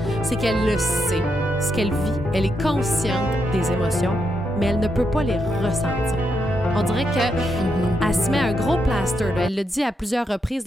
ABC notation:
X:1
M:4/4
L:1/8
Q:1/4=177
K:Am
V:1 name="Grand piano"
[G,GA] [E,Ee]2 [F,FA]2 [F,FA]2 [D,Dd] | [D,Dd]2 [F,FG] [D,Dd]2 [^G,^GB]2 [E,Ee] | [G,GA] [E,Ee]2 [A,AB]2 [A,AB]2 [F,Ff] | [F,Ff]2 [B,Bd] [E,Ee]2 [^G,^GB]2 [E,Ee] |
[G,GA] [E,Ee]2 [A,AB]2 [A,AB]2 [F,Ff] | [F,Ff]2 [B,Bd] [E,Ee]2 [^G,^GB]2 [E,Ee] | [G,GA] [E,Ee]2 [A,AB]2 [A,AB]2 [F,Ff] |]
V:2 name="Horn section"
[EG]2 [Ac]2 [FB]2 [FA] [GB]- | [GB]2 z6 | [E,G,]2 [A,C]2 [F,B,]2 [F,A,] [D,G,]- | [D,G,]2 z6 |
[E,G,]2 [A,C]2 [F,B,] [F,A,]2 [F,A,] | [G,B,] [B,D] [G,C] [G,B,] [^G,B,]3 z | [E,G,]2 [A,C]2 [F,B,]2 [F,A,] [D,G,] |]
V:3 name="Fingered electric bass" clef=bass
A,,,3 B,,,3 G,,,2- | G,,,3 E,,,2 ^G,,, A,,,2- | A,,,3 B,,,3 G,,,2- | G,,,3 E,,,2 ^G,,, A,,,2- |
A,,,3 B,,,3 G,,,2- | G,,,3 E,,,3 A,,,2- | A,,,3 B,,,3 G,,,2 |]